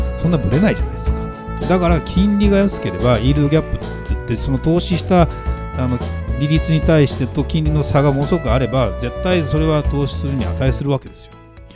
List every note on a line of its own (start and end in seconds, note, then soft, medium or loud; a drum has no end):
0.00 0.17 B1 medium
0.00 1.05 C#3 medium
0.00 0.13 B3 medium
0.00 1.04 B3 medium
0.00 0.13 C#4 medium
0.00 0.13 E4 medium
0.00 0.13 A4 medium
0.00 3.22 A4 medium
0.00 0.54 C#5 loud
0.00 0.75 C#5 loud
0.00 0.75 C#6 loud
0.23 0.44 A1 medium
0.23 0.40 B3 loud
0.23 0.40 C#4 medium
0.23 0.41 E4 medium
0.23 0.41 A4 loud
0.23 closed hi-hat medium
0.23 tambourine medium
0.51 0.81 G#1 loud
0.51 0.68 B3 loud
0.51 0.68 C#4 medium
0.51 0.68 E4 medium
0.51 0.68 A4 loud
0.51 0.80 B4 loud
0.51 snare loud
0.51 closed hi-hat loud
0.51 tambourine loud
0.78 0.95 B3 medium
0.78 0.95 C#4 medium
0.78 0.95 E4 medium
0.78 0.96 A4 medium
0.78 2.68 A4 loud
0.78 kick medium
0.78 closed hi-hat medium
0.78 tambourine soft
0.92 1.02 A1 medium
1.06 1.26 A1 loud
1.06 1.85 A2 medium
1.06 3.24 E3 medium
1.06 1.23 A3 medium
1.06 1.23 C#4 medium
1.06 3.24 C#4 medium
1.06 1.23 E4 medium
1.06 2.95 A4 medium
1.06 1.23 A4 loud
1.06 2.95 A5 loud
1.06 kick loud
1.06 closed hi-hat medium
1.06 tambourine medium
1.21 closed hi-hat soft
1.33 1.50 A3 medium
1.33 1.50 C#4 medium
1.33 1.50 E4 medium
1.33 1.51 A4 medium
1.33 closed hi-hat medium
1.33 tambourine medium
1.47 1.89 A1 loud
1.60 1.77 A3 medium
1.60 1.78 C#4 medium
1.60 1.78 E4 medium
1.60 1.78 A4 medium
1.60 snare loud
1.60 closed hi-hat medium
1.60 tambourine medium
1.88 2.16 B1 medium
1.88 2.05 A3 medium
1.88 2.06 C#4 medium
1.88 2.06 E4 medium
1.88 2.06 A4 medium
1.88 kick loud
1.88 closed hi-hat medium
1.88 tambourine medium
2.16 2.36 C#2 medium
2.16 2.33 A3 medium
2.16 2.33 C#4 medium
2.16 2.33 E4 medium
2.16 2.33 A4 loud
2.16 kick medium
2.16 closed hi-hat medium
2.16 tambourine loud
2.43 2.73 A1 medium
2.43 2.61 A3 loud
2.43 2.61 C#4 medium
2.43 2.61 E4 loud
2.43 2.61 A4 loud
2.43 kick loud
2.43 closed hi-hat medium
2.43 tambourine medium
2.71 2.88 A3 loud
2.71 2.88 C#4 loud
2.71 2.88 E4 loud
2.71 2.89 A4 loud
2.71 3.28 C#5 loud
2.71 tambourine loud
2.98 3.09 B1 medium
2.98 3.16 A3 medium
2.98 3.16 C#4 medium
2.98 3.16 E4 medium
2.98 3.16 A4 loud
2.98 snare medium
2.98 tambourine soft
3.12 3.22 C#2 medium
3.12 snare medium
3.26 3.46 D2 loud
3.26 4.05 D3 medium
3.26 3.43 A3 medium
3.26 3.43 D4 medium
3.26 4.07 F#4 medium
3.26 3.44 F#4 medium
3.26 3.44 A4 medium
3.26 3.84 D5 loud
3.26 4.07 D5 medium
3.26 4.07 A5 medium
3.26 kick loud
3.26 crash medium
3.26 tambourine medium
3.41 closed hi-hat soft
3.53 3.74 A1 medium
3.53 3.70 A3 medium
3.53 3.71 D4 medium
3.53 3.71 F#4 medium
3.53 3.71 A4 medium
3.53 closed hi-hat medium
3.53 tambourine medium
3.80 4.01 A1 medium
3.80 3.98 A3 medium
3.80 3.98 D4 medium
3.80 3.98 F#4 medium
3.80 3.98 A4 medium
3.80 4.37 B4 medium
3.80 snare loud
3.80 closed hi-hat medium
3.80 tambourine medium
4.08 4.87 B2 medium
4.08 4.29 B2 medium
4.08 4.52 B3 medium
4.08 4.52 D4 medium
4.08 5.43 D4 medium
4.08 4.52 F#4 medium
4.08 4.53 B4 medium
4.08 5.43 B4 medium
4.08 5.43 F#5 medium
4.08 kick loud
4.08 closed hi-hat medium
4.08 tambourine medium
4.35 4.66 B1 medium
4.35 4.88 B4 medium
4.35 closed hi-hat medium
4.35 tambourine medium
4.63 4.80 B3 medium
4.63 4.80 D4 medium
4.63 4.80 F#4 medium
4.63 4.80 B4 medium
4.63 closed hi-hat medium
4.63 tambourine medium
4.77 4.87 B1 medium
4.77 closed hi-hat medium
4.90 5.11 F#1 loud
4.90 5.07 B3 medium
4.90 5.08 D4 medium
4.90 5.08 F#4 medium
4.90 5.08 B4 medium
4.90 snare loud
4.90 closed hi-hat medium
4.90 tambourine loud
5.18 5.39 G#1 medium
5.18 5.35 B3 medium
5.18 5.35 D4 medium
5.18 5.35 F#4 medium
5.18 6.03 A4 medium
5.18 5.35 B4 medium
5.18 kick medium
5.18 closed hi-hat medium
5.18 tambourine soft
5.45 5.66 A1 loud
5.45 6.24 A2 medium
5.45 5.62 C#4 medium
5.45 6.54 C#4 medium
5.45 5.63 E4 medium
5.45 5.63 A4 medium
5.45 6.54 A4 medium
5.45 5.63 C#5 loud
5.45 6.54 E5 medium
5.45 kick medium
5.45 closed hi-hat medium
5.45 tambourine medium
5.73 5.93 E2 medium
5.73 5.90 C#4 medium
5.73 5.90 E4 medium
5.73 5.90 A4 medium
5.73 5.90 C#5 medium
5.73 closed hi-hat medium
5.73 tambourine medium
5.87 snare soft
6.00 6.21 E2 medium
6.00 6.17 C#4 medium
6.00 6.17 E4 medium
6.00 6.17 A4 medium
6.00 6.17 C#5 medium
6.00 6.22 C#5 loud
6.00 snare loud
6.00 closed hi-hat medium
6.00 tambourine medium
6.22 6.30 C5 medium
6.28 6.48 A2 loud
6.28 6.45 C#4 medium
6.28 6.45 E4 medium
6.28 6.45 A4 medium
6.28 6.45 C#5 medium
6.28 7.38 C#5 loud
6.28 kick medium
6.28 closed hi-hat medium
6.28 tambourine medium
6.55 6.76 A1 medium
6.55 7.34 A2 medium
6.55 6.72 E4 medium
6.55 7.63 E4 medium
6.55 6.72 G4 medium
6.55 6.72 A4 medium
6.55 6.73 C#5 loud
6.55 7.63 A5 medium
6.55 kick medium
6.55 closed hi-hat medium
6.55 tambourine medium
6.82 6.93 A1 medium
6.82 6.99 E4 medium
6.82 6.99 G4 medium
6.82 7.00 A4 medium
6.82 7.00 C#5 medium
6.82 kick loud
6.82 closed hi-hat medium
6.82 tambourine medium
6.96 7.06 G1 medium
6.96 snare soft
7.10 7.31 F#1 medium
7.10 7.27 E4 medium
7.10 7.27 G4 medium
7.10 7.27 A4 medium
7.10 7.27 C#5 medium
7.10 snare loud
7.10 closed hi-hat loud
7.10 tambourine medium
7.38 7.58 C#2 medium
7.38 7.55 E4 medium
7.38 7.55 G4 medium
7.38 7.55 A4 medium
7.38 7.55 C#5 loud
7.38 closed hi-hat medium
7.38 tambourine soft
7.65 7.85 D2 loud
7.65 8.44 D3 medium
7.65 7.82 D4 loud
7.65 8.46 D4 medium
7.65 7.82 F#4 medium
7.65 8.46 A4 medium
7.65 7.82 A4 loud
7.65 7.83 D5 loud
7.65 8.46 G#5 medium
7.65 kick loud
7.65 closed hi-hat medium
7.65 tambourine medium
7.92 8.13 A1 medium
7.92 8.09 D4 medium
7.92 8.10 F#4 medium
7.92 8.10 A4 medium
7.92 8.10 D5 medium
7.92 8.20 F#5 medium
7.92 closed hi-hat medium
7.92 tambourine medium
8.07 snare soft
8.19 8.40 A1 medium
8.19 8.37 D4 medium
8.19 8.37 F#4 medium
8.19 8.37 A4 medium
8.19 8.37 D5 medium
8.19 8.79 E5 loud
8.19 snare loud
8.19 closed hi-hat medium
8.19 tambourine medium
8.47 9.26 B2 medium
8.47 8.68 B2 loud
8.47 8.91 D4 medium
8.47 9.82 D4 medium
8.47 8.91 F#4 medium
8.47 9.82 B4 medium
8.47 8.92 B4 medium
8.47 8.92 D5 medium
8.47 9.82 F#5 medium
8.47 kick loud
8.47 closed hi-hat medium
8.47 tambourine soft
8.75 9.05 B1 medium
8.75 9.88 D5 loud
8.75 closed hi-hat medium
8.75 tambourine medium
9.02 9.19 D4 medium
9.02 9.19 F#4 medium
9.02 9.19 B4 medium
9.02 9.19 D5 medium
9.02 closed hi-hat medium
9.02 tambourine medium
9.16 9.26 B1 medium
9.29 9.50 F#1 loud
9.29 9.46 D4 medium
9.29 9.47 F#4 medium
9.29 9.47 B4 medium
9.29 9.47 D5 medium
9.29 snare loud
9.29 closed hi-hat loud
9.29 tambourine loud
9.57 9.78 G#1 medium
9.57 9.73 D4 medium
9.57 9.74 F#4 medium
9.57 9.74 B4 medium
9.57 9.74 D5 medium
9.57 kick medium
9.57 closed hi-hat medium
9.57 tambourine soft
9.84 10.04 A1 loud
9.84 10.62 A2 medium
9.84 10.01 C#4 medium
9.84 10.01 E4 medium
9.84 10.80 E4 medium
9.84 10.01 A4 medium
9.84 10.01 C#5 loud
9.84 10.80 C#5 medium
9.84 10.13 C#5 medium
9.84 10.80 A5 medium
9.84 kick loud
9.84 closed hi-hat medium
9.84 tambourine medium
10.11 10.32 E2 medium
10.11 10.28 C#4 medium
10.11 10.28 E4 medium
10.11 10.28 A4 medium
10.11 10.29 C#5 medium
10.11 10.80 C#5 medium
10.11 closed hi-hat medium
10.11 tambourine medium
10.26 snare soft
10.38 10.59 E2 medium
10.38 10.55 C#4 medium
10.38 10.55 E4 medium
10.38 10.56 A4 medium
10.38 10.56 C#5 medium
10.38 snare loud
10.38 closed hi-hat medium
10.38 tambourine medium
10.66 10.80 A2 loud
10.66 10.79 E3 medium
10.66 10.80 C#4 medium
10.66 10.78 C#4 medium
10.66 10.80 E4 medium
10.66 10.80 A4 medium
10.66 10.79 A4 medium
10.66 10.80 C#5 medium
10.66 kick medium
10.66 closed hi-hat medium
10.66 tambourine medium